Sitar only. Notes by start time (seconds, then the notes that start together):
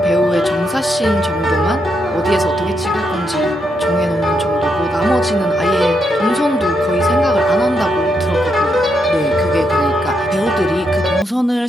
0.03 D5
0.23 D5
0.33 E4
0.44 F#4
0.83 D5
1.03 A4
1.22 D5
1.44 G#4
1.63 D5
1.85 F#4
2.04 D5
2.12 E4
2.25 F#4
2.84 G#4
2.94 F#4
3.13 E4
3.33 D4
3.43 F#4
3.62 D5
3.82 A4 D5
4.02 D5
4.22 G#4 D5
4.42 D5
4.63 F#4 D5
4.82 D5
5.02 F#4
5.23 D5
5.33 D5
5.42 D5
5.52 D5
5.62 G#4
5.72 A4
5.81 B4
6.01 C#5
6.11 A4
6.20 G#4
6.29 F#4
6.38 D5
6.49 D5
6.61 A4
6.69 D5
6.79 D5
6.89 D5
7.00 G#4
7.09 D5
7.17 D5
7.28 D5
7.38 F#4
7.47 D5
7.57 D5
7.67 D5
7.76 F#4
7.85 D5
7.95 D5
8.05 D5
8.14 D5
8.25 D5
8.34 B4
8.45 A4
8.53 G#4
8.64 A4
8.73 B4
8.83 C#5
8.94 D5
9.03 D5
9.13 D5
9.22 D5
9.31 A4
9.41 D5
9.50 D5
9.70 G#4
9.81 D5
9.90 D5
9.99 D5
10.07 F#4
10.18 D5
10.28 D5
10.38 D5
10.46 F#4
10.58 D5
10.67 D5
10.86 D5
10.96 D5
11.04 C#5
11.15 D5